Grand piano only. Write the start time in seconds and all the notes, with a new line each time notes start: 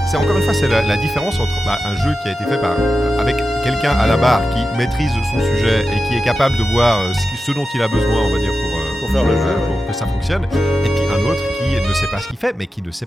Already playing: C#4 F4 G4 A#4
0.16 C#4 D#4 G#4
0.21 A#4
2.44 C#4 D#4 G#4 A#4
2.75 C4 D#4 G#4
2.80 C#4 C5
4.05 G3 C#4 F4
4.10 A#4
5.33 C#4 D#4 G#4
5.38 A#4
7.91 C#4 D#4 G#4
7.96 C5
9.21 C#4 F4 G4
9.26 A#4
9.55 A#5
9.89 G5
10.51 C#4 D#4 G#4
10.56 A#4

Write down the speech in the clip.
C'est encore une fois, c'est la, la différence entre bah, un jeu qui a été fait par euh, avec quelqu'un à la barre qui maîtrise son sujet et qui est capable de voir euh, ce, dont il a besoin, on va dire, pour, euh, Pour faire le bah, jeu. ouais. pour que ça fonctionne. Et puis un autre qui ne sait pas ce qu'il fait, mais qui ne sait